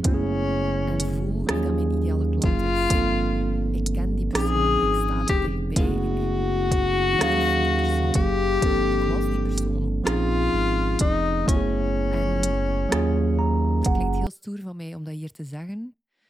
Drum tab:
HH |x-xx-x|x-xx-x|x-xx-x|x-xx-x|
SD |---r--|---r--|---r--|---r--|
BD |o----o|o----o|o-o--o|o----o|

HH |x-xx-x|
SD |---r--|
BD |o----o|